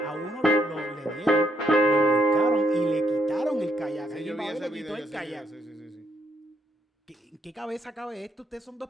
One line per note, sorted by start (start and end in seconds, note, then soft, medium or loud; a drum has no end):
0.44 0.57 D#4 medium
0.44 0.57 G#4 medium
0.44 0.58 C5 medium
1.06 muted clean electric guitar stroke soft
1.27 1.40 D#4 medium
1.27 1.41 G#4 medium
1.27 1.41 C5 medium
1.69 6.51 D#4 medium
1.69 6.54 G#4 medium
1.73 6.55 C5 medium